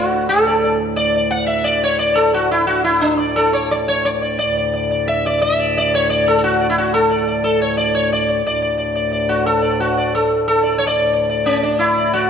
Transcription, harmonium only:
0, 0, Header, 1, 2, 480
1, 0, Start_track
1, 0, Tempo, 341103
1, 408, Time_signature, 3, 2, 24, 8
1, 8085, Tempo, 335383
1, 17463, End_track
2, 0, Start_track
2, 0, Title_t, "Harmonium"
2, 0, Program_c, 0, 20
2, 0, Note_on_c, 0, 38, 63
2, 0, Note_on_c, 0, 45, 59
2, 388, Note_off_c, 0, 38, 0
2, 390, Note_off_c, 0, 45, 0
2, 409, Note_on_c, 0, 38, 64
2, 411, Note_on_c, 0, 45, 62
2, 6165, Note_off_c, 0, 45, 0
2, 6171, Note_off_c, 0, 38, 0
2, 6186, Note_on_c, 0, 45, 64
2, 6192, Note_on_c, 0, 38, 60
2, 11912, Note_off_c, 0, 38, 0
2, 11914, Note_off_c, 0, 45, 0
2, 11934, Note_on_c, 0, 38, 57
2, 11935, Note_on_c, 0, 45, 65
2, 17463, Note_off_c, 0, 38, 0
2, 17463, Note_off_c, 0, 45, 0
2, 17463, End_track
0, 0, End_of_file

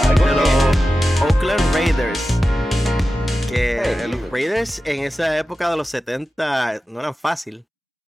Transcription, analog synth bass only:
0, 0, Header, 1, 2, 480
1, 0, Start_track
1, 0, Tempo, 566038
1, 139, Time_signature, 4, 2, 24, 8
1, 6837, End_track
2, 0, Start_track
2, 0, Title_t, "Analog synth bass"
2, 0, Program_c, 0, 38
2, 24, Note_on_c, 0, 29, 99
2, 317, Note_off_c, 0, 29, 0
2, 380, Note_on_c, 0, 29, 95
2, 676, Note_off_c, 0, 29, 0
2, 745, Note_on_c, 0, 29, 79
2, 1037, Note_off_c, 0, 29, 0
2, 1100, Note_on_c, 0, 29, 77
2, 1262, Note_off_c, 0, 29, 0
2, 1340, Note_on_c, 0, 29, 95
2, 1460, Note_off_c, 0, 29, 0
2, 1465, Note_on_c, 0, 29, 41
2, 1557, Note_off_c, 0, 29, 0
2, 1580, Note_on_c, 0, 29, 96
2, 1662, Note_off_c, 0, 29, 0
2, 1820, Note_on_c, 0, 34, 42
2, 1919, Note_off_c, 0, 34, 0
2, 1942, Note_on_c, 0, 34, 95
2, 2236, Note_off_c, 0, 34, 0
2, 2298, Note_on_c, 0, 34, 97
2, 2596, Note_off_c, 0, 34, 0
2, 2662, Note_on_c, 0, 34, 78
2, 2956, Note_off_c, 0, 34, 0
2, 3018, Note_on_c, 0, 34, 77
2, 3180, Note_off_c, 0, 34, 0
2, 3256, Note_on_c, 0, 34, 95
2, 3377, Note_off_c, 0, 34, 0
2, 3497, Note_on_c, 0, 34, 92
2, 3580, Note_off_c, 0, 34, 0
2, 3862, Note_on_c, 0, 34, 98
2, 4156, Note_off_c, 0, 34, 0
2, 4220, Note_on_c, 0, 34, 94
2, 4517, Note_off_c, 0, 34, 0
2, 4585, Note_on_c, 0, 34, 78
2, 4938, Note_on_c, 0, 46, 93
2, 4951, Note_off_c, 0, 34, 0
2, 5180, Note_on_c, 0, 29, 87
2, 5193, Note_off_c, 0, 46, 0
2, 5262, Note_off_c, 0, 29, 0
2, 5304, Note_on_c, 0, 34, 39
2, 5396, Note_off_c, 0, 34, 0
2, 5418, Note_on_c, 0, 34, 78
2, 5716, Note_off_c, 0, 34, 0
2, 5786, Note_on_c, 0, 41, 90
2, 5861, Note_off_c, 0, 41, 0
2, 6837, End_track
0, 0, End_of_file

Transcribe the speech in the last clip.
Algo de los Oakland Raiders. Que los Raiders en esa época de los 70 no eran fácil.